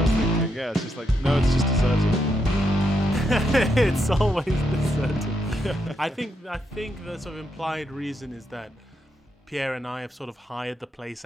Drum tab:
CC |x-x-x-x-x-x-x-x-|x-x-x-x-x-x-x-x-|x-x-x-x-x-x-x-x-|x-x-x-x---------|
SD |----o-------o---|----o-------o---|----o-------o---|----o---oo------|
T1 |----------------|----------------|----------------|-----------o----|
T2 |----------------|----------------|----------------|------------o---|
FT |----------------|----------------|----------------|--------------oo|
BD |o-----o-o-o---o-|------o-o-o-----|o-----o-o-o-----|o-----o-o-------|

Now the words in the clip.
was thinking. Yeah, it's just like, no, it's just deserted. it's always deserted. I think I think the sort of implied reason is that Pierre and I have sort of hired the place